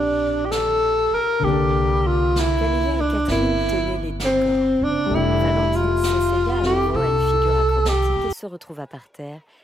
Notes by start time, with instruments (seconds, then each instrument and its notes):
Already playing: upright bass A#1, grand piano F3 G3 A#3 C4 G4 D5, tenor saxophone D4
0.45 tenor saxophone G4
0.51 tenor saxophone A4, brush sweep, snare, hi-hat pedal
1.13 tenor saxophone A#4, muted upright bass stroke
1.40 upright bass C2, grand piano D3 A#3, brush sweep
1.44 grand piano D4, tenor saxophone G4
1.51 grand piano A4
2.07 tenor saxophone F4
2.36 tenor saxophone E4, brush sweep, snare, hi-hat pedal
3.00 tenor saxophone D4
3.28 upright bass G1, grand piano C4 E4 A#4, tenor saxophone E4, brush sweep, snare
4.20 brush sweep, snare, hi-hat pedal
4.24 tenor saxophone C4
4.81 upright bass F#1, tenor saxophone D4
5.06 grand piano G3 A3
5.11 upright bass F1, grand piano D4, brush sweep
5.15 tenor saxophone E4, grand piano G4
5.76 tenor saxophone F4
6.03 brush sweep, snare, hi-hat pedal
6.62 grand piano C4 E4 A4, snare
6.66 tenor saxophone G4
6.91 upright bass C2, tenor saxophone G4, brush sweep
6.95 tenor saxophone A4
7.85 tenor saxophone G4, brush sweep, snare, hi-hat pedal
8.16 upright bass F2